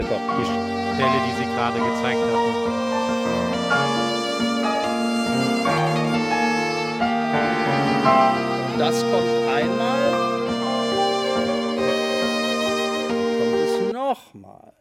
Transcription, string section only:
0.04 A#4 D5 G5 D6
3.52 A#3 A4 F5
6.99 A#4 G5 D#6
10.48 D#4 G5 C6

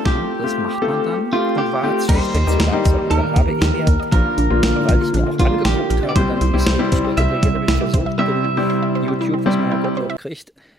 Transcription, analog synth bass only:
2.09 D#2
2.34 D#2
2.47 D#2
2.60 D#2
2.86 D#2
3.11 D#2
3.36 D#2
3.62 D#2
3.87 D#2
4.12 A#1
4.38 A#1
4.51 A#1
4.63 A#1
4.89 A#1
5.14 A#1
5.39 A#1
5.65 A#1
5.90 A#1
6.16 C2
6.41 C2
6.54 C2
6.67 C2
6.92 C2
7.17 C2
7.43 C2
7.68 C2
7.94 C2

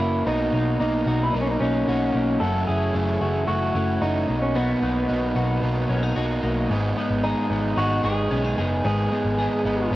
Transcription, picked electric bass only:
0.00 F#1
0.26 B1
0.53 B1
0.80 B1
1.06 B1
1.34 B1
1.61 B1
1.87 B1
2.14 B1
2.41 F#1
2.68 F#1
2.95 F#1
3.21 F#1
3.48 F#1
3.75 F#1
4.02 F#1
4.29 B1
4.83 B1
5.09 B1
5.36 B1
5.63 B1
5.89 B1
6.16 B1
6.43 B1
6.70 G#1
7.10 G#1
7.50 G#1
7.77 G#1
8.04 G#1
8.31 B1
8.58 F#1
8.85 G#1
9.25 G#1
9.65 G#1
9.91 G#1

